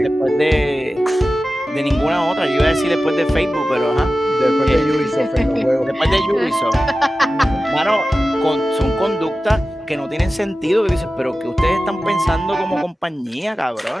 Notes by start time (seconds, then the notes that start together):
Already playing: A2 D4 F#4
0.28 A4
0.51 A3, kick
0.96 F#4
1.21 D3 A4, kick
1.44 C5
1.66 D4 D5
1.90 A3 E5, kick
2.36 F#4
2.59 A2 D4, kick
2.83 D5
3.05 A4
3.29 A3 D5, kick
3.53 C5
3.74 F#4 A4
3.98 A2 A4, kick
4.43 C#4
4.67 A3, kick
5.12 E4
5.36 E3 C#4, kick
5.82 C#5
6.05 A3 C6, kick
6.51 E4 C6
6.74 A2 D5 F#5 A5, kick
6.97 G5
7.19 C#4 A5
7.42 A3 G5, kick
7.65 E5
7.88 E4 C5
8.12 E3 C#4 E5, kick
8.35 A4
8.58 E4
8.81 A3, kick
9.26 E4
9.50 E3, kick
9.94 E4
10.18 G#3, kick
10.65 B4
10.88 B2 E4, kick
11.33 B4
11.58 F#3 C6, kick
12.02 E3 C6
12.26 D3 A5, kick
12.52 D5 F#5 A5
12.71 D4
12.76 D5 F#5 A5